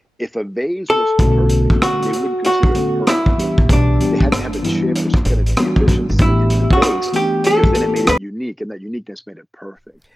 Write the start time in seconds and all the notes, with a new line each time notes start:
0.90 A4
1.18 B1 D3 A3 B3 C#4 F#4, kick, closed hi-hat
1.49 closed hi-hat
1.70 kick
1.82 F#4, cross-stick, closed hi-hat
2.03 closed hi-hat
2.13 closed hi-hat
2.45 F#4, closed hi-hat
2.63 kick
2.74 D3 A3 B3 C#4 A4, closed hi-hat
3.07 E4, cross-stick, closed hi-hat
3.26 kick
3.37 E3 G3 B3 D4 G4, closed hi-hat
3.58 A#1, kick
3.69 B1 D4, kick, closed hi-hat
3.99 E3 G3 B3 D4 G4, closed hi-hat
4.21 kick
4.32 G1, cross-stick, closed hi-hat
4.53 closed hi-hat
4.62 E3 F#3 B3 D4 E4, closed hi-hat
4.69 G3
4.96 closed hi-hat
5.14 kick, cross-stick
5.25 A1, closed hi-hat
5.46 closed hi-hat
5.57 E3 G3 B3 D4 F#4, cross-stick, closed hi-hat
5.76 kick
5.88 kick, closed hi-hat
6.09 G#1
6.19 A1 E3 A3 B3 D4 E4 F#4, kick, closed hi-hat
6.29 G4
6.50 closed hi-hat
6.70 F#4, kick
6.82 cross-stick, closed hi-hat
7.03 closed hi-hat
7.12 E3 A3 B3 C#4 G4, closed hi-hat
7.21 D4
7.44 A4, closed hi-hat
7.64 kick
7.75 closed hi-hat
7.96 closed hi-hat
8.05 D2 F3 A3 C4 D4 A4 B4, cross-stick, closed hi-hat